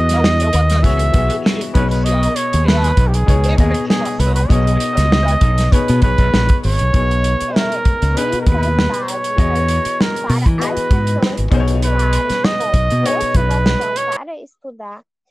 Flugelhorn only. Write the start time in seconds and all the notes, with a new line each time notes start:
Already playing: D#5
0.83 E5
1.74 B4
1.91 B4
2.04 D#5
2.36 C#5
2.66 B4
3.08 G4
3.14 G#4
3.59 G#4
3.88 G#4
4.20 B4
4.35 B4
4.49 D#5
5.72 B4
6.03 B4
6.65 C#5
7.56 A#4
8.17 B4
8.41 A#4
8.47 B4
9.02 C5
9.10 C#5
10.02 A#4
10.63 B4
11.84 B4
12.45 D#5
13.06 C#5
13.36 B4
13.97 C#5